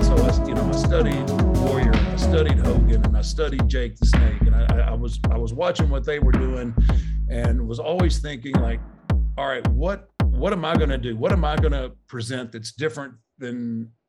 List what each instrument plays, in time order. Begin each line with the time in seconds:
Already playing: analog synth pad C#3 G#3 E4
0.01 fm bass G#1, djembe slap
0.17 mid tom, djembe tone, djembe bass, shaker
0.29 kick, shaker
0.45 shaker
0.56 mid tom, djembe tone
0.73 shaker
0.84 analog synth pad F#3, kick, shaker
1.00 mid tom, shaker
1.12 djembe slap
1.28 djembe tone, shaker
1.39 kick, mid tom, shaker
1.54 djembe bass, shaker
1.67 djembe tone
1.82 fm bass G#1, mid tom, shaker
1.94 kick, snare, shaker
2.10 shaker
2.22 fm bass D#2, mid tom, djembe slap
2.38 shaker
2.49 kick, shaker
2.64 mid tom, djembe tone, shaker
2.77 fm bass G#1
2.93 shaker
3.04 kick, shaker
3.20 shaker
3.48 shaker
3.59 kick, shaker
3.75 shaker
4.02 fm bass G#1, shaker
4.14 fm bass C2, kick, snare, shaker
4.30 shaker
4.41 fm bass G#1
4.57 shaker
4.69 kick, shaker
4.85 shaker
5.12 shaker
5.24 kick, shaker
5.40 shaker
5.67 shaker
5.79 kick
5.95 shaker
6.22 fm bass G#1, shaker
6.34 kick, snare
6.50 shaker
6.77 fm bass G#1, shaker
6.89 kick
7.05 shaker
7.33 shaker
7.44 kick
7.60 shaker
7.88 shaker
8.00 kick
8.43 shaker
8.55 kick, snare
8.98 shaker
9.10 kick
9.26 shaker
9.53 shaker
9.65 kick
10.09 shaker
10.20 kick
10.63 shaker
10.75 kick, snare
11.18 shaker
11.30 kick
11.57 kick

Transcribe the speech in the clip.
So I, you know, I studied Warrior and I studied Hogan and I studied Jake the Snake, and I, I was I was watching what they were doing, and was always thinking like, all right, what what am I going to do? What am I going to present that's different than